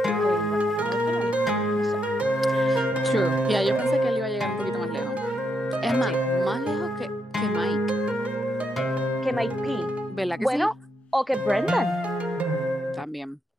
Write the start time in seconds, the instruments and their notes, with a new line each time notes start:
Already playing: xiao C5
0.04 cello G#2, guzheng G#3, clarinet G#4, pipa G#4
0.11 xiao G#4
0.60 pipa G#4
0.78 cello A#2, clarinet A#4, pipa A#4
0.82 xiao A#4, pipa A#4
0.92 pipa A#4
1.00 pipa A#4
1.07 pipa A#4
1.13 pipa A#4
1.21 pipa A#4
1.33 pipa C5, clarinet C5, xiao C5
1.47 cello G#2, guzheng G#3, pipa G#4, clarinet G#4, xiao G#4
2.02 clarinet A#4, xiao A#4, pipa A#4
2.20 cello C3, pipa C5, xiao C5, clarinet C5
2.76 xiao A#4, pipa A#4
2.94 cello C3, clarinet C5, xiao C5, pipa C5
3.03 pipa C5
3.08 pipa C5
3.18 pipa C5
3.25 pipa C5
3.32 pipa C5
3.37 pipa C5
3.45 pipa C5
3.50 xiao A#4, pipa C5
3.66 cello C3, pipa C5, clarinet C5, xiao C5
3.76 pipa C5, xiao D#5
3.81 cello C3, clarinet C5, xiao C5
4.41 cello G#2, guzheng G#3, pipa G#4, xiao G#4
4.45 clarinet G#4
4.59 cello A#2, clarinet A#4, pipa A#4
4.64 xiao A#4
4.97 pipa C5, clarinet C5
5.03 xiao C5
5.16 cello A#2, clarinet A#4, pipa A#4
5.20 xiao A#4
5.35 cello C3, xiao C5
5.72 clarinet D#5, pipa D#5
5.77 xiao D#5
5.89 guzheng C3, cello C3, clarinet C5
5.94 xiao C5, pipa C5
6.11 clarinet C5, xiao C5, pipa C5
6.47 clarinet A#4, xiao A#4
6.65 cello G#2, clarinet G#4, pipa G#4, xiao G#4
7.34 cello G#2, guzheng G#3, clarinet G#4, pipa G#4
7.39 xiao G#4
7.55 pipa A#4, xiao A#4
7.89 pipa C5, xiao C5
8.08 cello A#2, pipa A#4, clarinet A#4, xiao A#4
8.25 pipa C5, clarinet C5
8.29 xiao C5
8.34 xiao A#4
8.43 xiao C5
8.60 pipa D#5, clarinet D#5, xiao D#5
8.76 guzheng C3, cello C3, pipa C5
8.81 clarinet C5, xiao C5
8.97 pipa C5, clarinet C5, xiao C5
9.31 cello A#2
9.37 xiao A#4
9.50 cello G#2, pipa G#4, clarinet G#4, xiao G#4
9.58 pipa G#4
9.68 pipa G#4
9.74 pipa G#4
9.81 pipa G#4
9.89 pipa G#4
9.97 pipa G#4
11.33 cello C3, clarinet C5, pipa C5, xiao C5
11.50 pipa D#5, xiao D#5
11.66 cello F3, guzheng F3, clarinet F5, pipa F5, xiao F5
12.04 pipa G#4, clarinet G#4, xiao G#4
12.20 pipa A#4, xiao A#4
12.38 cello C3, pipa C5, clarinet C5, xiao C5